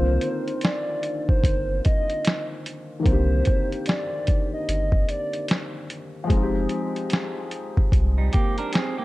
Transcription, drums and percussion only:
0.21 closed hi-hat medium
0.48 closed hi-hat soft
0.61 snare loud
0.61 closed hi-hat medium
1.03 closed hi-hat medium
1.29 kick medium
1.44 kick medium
1.44 closed hi-hat medium
1.85 kick medium
1.85 closed hi-hat medium
2.10 closed hi-hat soft
2.25 snare loud
2.25 closed hi-hat medium
2.66 closed hi-hat medium
3.06 kick loud
3.06 closed hi-hat medium
3.45 kick medium
3.45 closed hi-hat medium
3.72 closed hi-hat soft
3.86 snare loud
3.86 closed hi-hat medium
4.27 kick medium
4.27 closed hi-hat medium
4.69 closed hi-hat medium
4.92 kick medium
5.09 closed hi-hat medium
5.33 closed hi-hat soft
5.48 snare loud
5.48 closed hi-hat medium
5.90 closed hi-hat medium
6.30 kick loud
6.30 closed hi-hat medium
6.69 closed hi-hat medium
6.96 closed hi-hat soft
7.10 snare loud
7.10 closed hi-hat medium
7.51 closed hi-hat medium
7.77 kick medium
7.92 kick loud
7.92 closed hi-hat medium
8.33 kick medium
8.33 closed hi-hat medium
8.58 closed hi-hat soft
8.73 snare loud
8.73 closed hi-hat medium

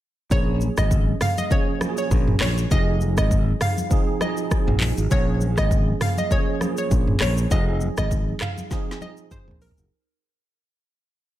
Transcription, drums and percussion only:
0.31 kick loud
0.31 low conga medium
0.31 shaker medium
0.61 high conga medium
0.61 shaker medium
0.77 kick medium
0.77 cross-stick loud
0.77 shaker medium
0.91 kick loud
0.91 low conga medium
0.91 shaker medium
1.08 high conga medium
1.21 cross-stick loud
1.21 mid tom medium
1.21 open hi-hat medium
1.21 low conga medium
1.21 shaker medium
1.37 high conga medium
1.37 shaker medium
1.51 kick loud
1.51 low conga medium
1.51 shaker medium
1.81 cross-stick loud
1.81 high conga medium
1.81 shaker soft
1.97 shaker medium
2.11 kick loud
2.11 shaker medium
2.28 mid tom loud
2.41 cross-stick loud
2.41 clap loud
2.41 open hi-hat medium
2.41 high conga medium
2.41 shaker medium
2.58 shaker medium
2.71 kick loud
2.71 low conga medium
2.71 shaker medium
3.01 high conga medium
3.01 shaker medium
3.17 kick medium
3.17 cross-stick loud
3.17 shaker medium
3.31 kick loud
3.31 low conga medium
3.31 shaker medium
3.48 high conga medium
3.61 cross-stick loud
3.61 mid tom medium
3.61 open hi-hat medium
3.61 low conga medium
3.61 shaker medium
3.77 high conga medium
3.77 shaker medium
3.91 kick loud
3.91 low conga medium
3.91 shaker medium
4.21 cross-stick loud
4.21 high conga medium
4.21 shaker medium
4.37 shaker medium
4.51 kick loud
4.51 cross-stick loud
4.51 shaker medium
4.67 mid tom loud
4.80 clap loud
4.80 open hi-hat medium
4.80 high conga medium
4.80 shaker medium
4.98 shaker medium
5.11 kick loud
5.11 low conga medium
5.11 shaker medium
5.41 high conga medium
5.41 shaker medium
5.57 kick medium
5.57 cross-stick loud
5.57 shaker medium
5.71 kick loud
5.71 low conga medium
5.71 shaker medium
5.88 high conga medium
6.01 cross-stick loud
6.01 mid tom loud
6.01 open hi-hat medium
6.01 low conga medium
6.01 shaker medium
6.17 high conga medium
6.17 shaker medium
6.31 kick loud
6.31 low conga medium
6.31 shaker medium
6.61 cross-stick medium
6.61 high conga medium
6.61 shaker medium
6.77 shaker medium
6.91 kick loud
6.91 shaker medium
7.07 mid tom loud
7.21 cross-stick loud
7.21 clap loud
7.21 open hi-hat medium
7.21 high conga medium
7.21 shaker medium
7.38 shaker medium
7.51 kick loud
7.51 low conga medium
7.51 shaker medium
7.81 high conga medium
7.81 shaker medium
7.97 kick medium
7.97 cross-stick loud
7.97 shaker medium
8.11 kick loud
8.11 low conga medium
8.11 shaker medium
8.29 high conga medium
8.41 cross-stick loud
8.41 clap loud
8.41 mid tom medium
8.41 low conga medium
8.41 shaker medium
8.57 high conga medium
8.57 shaker medium
8.71 kick loud
8.71 snare medium
8.71 low conga medium
8.71 shaker medium
8.91 snare medium
9.01 high conga medium
9.01 shaker medium
9.17 shaker medium
9.31 kick loud
9.31 mid tom medium
9.31 shaker medium
9.51 floor tom loud
9.61 open hi-hat medium
9.61 high conga medium
9.61 shaker medium
9.71 floor tom medium
9.78 shaker medium

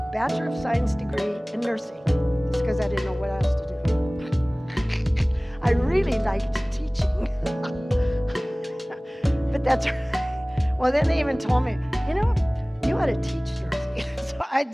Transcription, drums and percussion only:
0.29 closed hi-hat medium
0.74 kick medium
0.74 closed hi-hat medium
1.18 cross-stick loud
1.18 closed hi-hat medium
1.47 closed hi-hat medium
1.62 closed hi-hat medium
2.07 kick loud
2.07 closed hi-hat medium
2.54 closed hi-hat medium
2.82 closed hi-hat soft
2.97 cross-stick loud
2.97 closed hi-hat medium
3.41 kick medium
3.41 closed hi-hat medium
3.85 kick loud
3.85 closed hi-hat medium
4.32 kick medium
4.32 closed hi-hat medium
4.77 cross-stick loud
4.77 closed hi-hat medium
5.06 kick medium
5.06 closed hi-hat medium
5.20 kick medium
5.20 closed hi-hat medium
5.65 kick loud
5.65 closed hi-hat medium
6.12 closed hi-hat medium
6.40 closed hi-hat soft
6.55 cross-stick loud
6.55 closed hi-hat medium
6.99 kick medium
6.99 closed hi-hat medium
7.46 closed hi-hat medium
7.91 kick medium
7.91 closed hi-hat medium
8.35 cross-stick loud
8.35 closed hi-hat medium
8.64 closed hi-hat medium
8.80 closed hi-hat medium
9.24 kick loud
9.24 closed hi-hat medium
9.71 closed hi-hat medium
10.14 cross-stick loud
10.14 closed hi-hat medium
10.58 kick medium
10.58 closed hi-hat medium
11.02 kick loud
11.02 closed hi-hat medium
11.49 kick medium
11.49 closed hi-hat medium
11.93 cross-stick loud
11.93 closed hi-hat medium
12.23 kick medium
12.36 kick medium
12.36 closed hi-hat medium
12.83 closed hi-hat medium
13.29 closed hi-hat medium
13.56 closed hi-hat soft
13.72 cross-stick loud
13.72 closed hi-hat medium
14.18 closed hi-hat medium

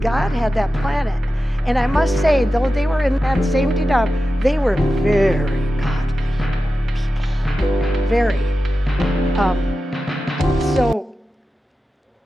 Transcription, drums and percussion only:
0.17 snare soft
0.17 ride medium
0.53 ride medium
0.75 snare soft
0.88 ride medium
1.23 ride medium
1.58 ride medium
1.80 snare soft
1.94 ride medium
2.16 snare soft
2.29 ride medium
2.64 ride medium
3.00 ride medium
3.22 snare soft
3.35 ride medium
3.71 ride medium
4.06 ride medium
4.41 ride medium
4.77 ride medium
4.97 ride soft
5.12 ride medium
5.32 ride soft
5.47 ride medium
5.83 snare soft
5.83 ride medium
6.18 ride medium
6.40 snare medium
6.53 ride medium
6.88 ride medium
7.23 ride medium
7.45 snare soft
7.59 ride medium
7.81 snare soft
7.95 ride medium
8.30 ride medium
8.65 ride medium
8.87 snare soft
9.00 snare medium
9.00 ride medium
9.35 ride medium
9.93 snare soft
10.07 snare medium
10.27 snare medium
10.41 kick loud
10.41 ride medium
10.61 ride soft
10.76 kick medium
10.76 ride medium

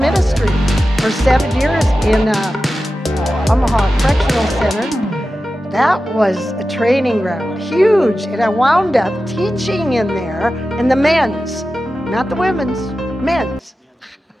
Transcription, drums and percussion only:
0.16 kick loud
0.16 closed hi-hat medium
0.36 closed hi-hat medium
0.48 cross-stick medium
0.48 closed hi-hat soft
0.68 snare soft
0.68 closed hi-hat medium
0.78 kick loud
0.78 closed hi-hat medium
0.98 snare loud
0.98 closed hi-hat medium
1.19 closed hi-hat medium
1.30 cross-stick medium
1.40 closed hi-hat medium
1.51 kick medium
1.51 closed hi-hat soft
1.61 closed hi-hat medium
1.81 kick loud
1.81 closed hi-hat medium
2.02 kick medium
2.02 closed hi-hat medium
2.13 cross-stick medium
2.13 closed hi-hat soft
2.34 snare soft
2.34 closed hi-hat medium
2.43 closed hi-hat medium
2.55 cross-stick medium
2.64 snare loud
2.64 closed hi-hat medium
2.85 closed hi-hat medium
3.05 closed hi-hat medium
3.17 closed hi-hat soft
3.26 closed hi-hat medium
3.47 kick loud
3.47 closed hi-hat medium
3.67 closed hi-hat medium
3.79 cross-stick medium
3.79 closed hi-hat soft
3.99 snare soft
3.99 closed hi-hat medium
4.09 kick loud
4.09 closed hi-hat medium
4.20 cross-stick medium
4.29 snare loud
4.29 closed hi-hat medium
4.50 closed hi-hat medium
4.61 cross-stick medium
4.71 closed hi-hat medium
4.82 closed hi-hat soft
4.82 high tom medium
4.92 closed hi-hat medium
4.92 mid tom medium
5.03 mid tom medium

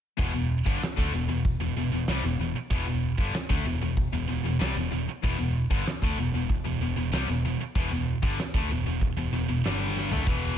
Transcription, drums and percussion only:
0.19 kick loud
0.19 open hi-hat medium
0.66 kick loud
0.82 snare loud
0.82 open hi-hat soft
0.98 kick medium
1.45 kick loud
1.45 open hi-hat medium
1.77 snare soft
2.07 snare loud
2.07 open hi-hat medium
2.24 snare soft
2.70 kick loud
2.70 open hi-hat medium
3.18 kick loud
3.34 snare loud
3.34 open hi-hat medium
3.50 kick medium
3.97 kick loud
3.97 open hi-hat soft
4.30 snare soft
4.60 snare loud
4.60 open hi-hat soft
4.77 snare soft
5.24 kick loud
5.24 open hi-hat medium
5.71 kick loud
5.86 snare medium
5.86 open hi-hat medium
6.02 kick medium
6.49 kick loud
6.49 open hi-hat medium
7.13 snare loud
7.13 open hi-hat medium
7.75 kick loud
7.75 open hi-hat medium
8.23 kick loud
8.39 snare loud
8.39 open hi-hat medium
8.54 kick loud
9.01 kick medium
9.01 open hi-hat soft
9.34 snare soft
9.65 snare loud
9.65 open hi-hat medium
9.97 snare medium
10.11 floor tom medium
10.26 kick loud
10.26 open hi-hat medium

